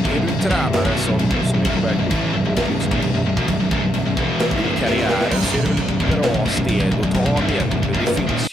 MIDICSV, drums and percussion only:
0, 0, Header, 1, 2, 480
1, 0, Start_track
1, 0, Tempo, 457666
1, 1731, Time_signature, 4, 2, 24, 8
1, 8890, End_track
2, 0, Start_track
2, 0, Title_t, "Drums"
2, 54, Note_on_c, 9, 36, 104
2, 159, Note_off_c, 9, 36, 0
2, 296, Note_on_c, 9, 49, 58
2, 401, Note_off_c, 9, 49, 0
2, 534, Note_on_c, 9, 36, 94
2, 639, Note_off_c, 9, 36, 0
2, 768, Note_on_c, 9, 49, 57
2, 777, Note_on_c, 9, 38, 100
2, 873, Note_off_c, 9, 49, 0
2, 882, Note_off_c, 9, 38, 0
2, 893, Note_on_c, 9, 36, 90
2, 997, Note_off_c, 9, 36, 0
2, 1250, Note_on_c, 9, 49, 58
2, 1355, Note_off_c, 9, 49, 0
2, 1371, Note_on_c, 9, 36, 110
2, 1476, Note_off_c, 9, 36, 0
2, 1727, Note_on_c, 9, 49, 67
2, 1731, Note_on_c, 9, 36, 121
2, 1831, Note_off_c, 9, 49, 0
2, 1836, Note_off_c, 9, 36, 0
2, 2209, Note_on_c, 9, 49, 65
2, 2213, Note_on_c, 9, 36, 106
2, 2314, Note_off_c, 9, 49, 0
2, 2318, Note_off_c, 9, 36, 0
2, 2689, Note_on_c, 9, 49, 62
2, 2695, Note_on_c, 9, 36, 91
2, 2699, Note_on_c, 9, 38, 87
2, 2794, Note_off_c, 9, 49, 0
2, 2800, Note_off_c, 9, 36, 0
2, 2804, Note_off_c, 9, 38, 0
2, 3056, Note_on_c, 9, 36, 104
2, 3161, Note_off_c, 9, 36, 0
2, 3171, Note_on_c, 9, 49, 61
2, 3276, Note_off_c, 9, 49, 0
2, 3535, Note_on_c, 9, 36, 106
2, 3640, Note_off_c, 9, 36, 0
2, 3649, Note_on_c, 9, 49, 61
2, 3655, Note_on_c, 9, 36, 98
2, 3754, Note_off_c, 9, 49, 0
2, 3759, Note_off_c, 9, 36, 0
2, 3894, Note_on_c, 9, 36, 101
2, 3999, Note_off_c, 9, 36, 0
2, 4129, Note_on_c, 9, 49, 53
2, 4234, Note_off_c, 9, 49, 0
2, 4374, Note_on_c, 9, 36, 97
2, 4479, Note_off_c, 9, 36, 0
2, 4610, Note_on_c, 9, 49, 52
2, 4620, Note_on_c, 9, 38, 98
2, 4715, Note_off_c, 9, 49, 0
2, 4725, Note_off_c, 9, 38, 0
2, 4734, Note_on_c, 9, 36, 92
2, 4839, Note_off_c, 9, 36, 0
2, 5102, Note_on_c, 9, 38, 66
2, 5207, Note_off_c, 9, 38, 0
2, 5224, Note_on_c, 9, 38, 73
2, 5329, Note_off_c, 9, 38, 0
2, 5341, Note_on_c, 9, 38, 86
2, 5446, Note_off_c, 9, 38, 0
2, 5462, Note_on_c, 9, 38, 79
2, 5567, Note_off_c, 9, 38, 0
2, 5574, Note_on_c, 9, 36, 102
2, 5574, Note_on_c, 9, 52, 62
2, 5574, Note_on_c, 9, 57, 126
2, 5679, Note_off_c, 9, 36, 0
2, 5679, Note_off_c, 9, 52, 0
2, 5679, Note_off_c, 9, 57, 0
2, 5694, Note_on_c, 9, 36, 94
2, 5799, Note_off_c, 9, 36, 0
2, 5814, Note_on_c, 9, 36, 78
2, 5919, Note_off_c, 9, 36, 0
2, 5934, Note_on_c, 9, 36, 83
2, 6039, Note_off_c, 9, 36, 0
2, 6053, Note_on_c, 9, 52, 66
2, 6054, Note_on_c, 9, 36, 86
2, 6158, Note_off_c, 9, 52, 0
2, 6159, Note_off_c, 9, 36, 0
2, 6173, Note_on_c, 9, 36, 78
2, 6278, Note_off_c, 9, 36, 0
2, 6294, Note_on_c, 9, 36, 83
2, 6399, Note_off_c, 9, 36, 0
2, 6414, Note_on_c, 9, 36, 76
2, 6519, Note_off_c, 9, 36, 0
2, 6534, Note_on_c, 9, 52, 58
2, 6543, Note_on_c, 9, 38, 102
2, 6639, Note_off_c, 9, 52, 0
2, 6648, Note_off_c, 9, 38, 0
2, 6653, Note_on_c, 9, 36, 87
2, 6758, Note_off_c, 9, 36, 0
2, 6774, Note_on_c, 9, 36, 78
2, 6878, Note_off_c, 9, 36, 0
2, 6893, Note_on_c, 9, 36, 84
2, 6998, Note_off_c, 9, 36, 0
2, 7011, Note_on_c, 9, 52, 62
2, 7013, Note_on_c, 9, 36, 91
2, 7116, Note_off_c, 9, 52, 0
2, 7118, Note_off_c, 9, 36, 0
2, 7135, Note_on_c, 9, 36, 87
2, 7240, Note_off_c, 9, 36, 0
2, 7255, Note_on_c, 9, 36, 75
2, 7360, Note_off_c, 9, 36, 0
2, 7376, Note_on_c, 9, 36, 90
2, 7481, Note_off_c, 9, 36, 0
2, 7495, Note_on_c, 9, 36, 95
2, 7498, Note_on_c, 9, 52, 67
2, 7600, Note_off_c, 9, 36, 0
2, 7603, Note_off_c, 9, 52, 0
2, 7615, Note_on_c, 9, 36, 91
2, 7720, Note_off_c, 9, 36, 0
2, 7734, Note_on_c, 9, 36, 87
2, 7839, Note_off_c, 9, 36, 0
2, 7852, Note_on_c, 9, 36, 86
2, 7957, Note_off_c, 9, 36, 0
2, 7970, Note_on_c, 9, 52, 54
2, 7972, Note_on_c, 9, 36, 86
2, 8075, Note_off_c, 9, 52, 0
2, 8077, Note_off_c, 9, 36, 0
2, 8091, Note_on_c, 9, 36, 83
2, 8196, Note_off_c, 9, 36, 0
2, 8213, Note_on_c, 9, 36, 86
2, 8317, Note_off_c, 9, 36, 0
2, 8333, Note_on_c, 9, 36, 76
2, 8438, Note_off_c, 9, 36, 0
2, 8453, Note_on_c, 9, 52, 56
2, 8463, Note_on_c, 9, 38, 106
2, 8558, Note_off_c, 9, 52, 0
2, 8568, Note_off_c, 9, 38, 0
2, 8572, Note_on_c, 9, 36, 92
2, 8677, Note_off_c, 9, 36, 0
2, 8694, Note_on_c, 9, 36, 86
2, 8799, Note_off_c, 9, 36, 0
2, 8890, End_track
0, 0, End_of_file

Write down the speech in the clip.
är du en tränare som, som är på väg uppåt liksom i, i karriären så är det väl ett bra steg att ta Mjällby. Det finns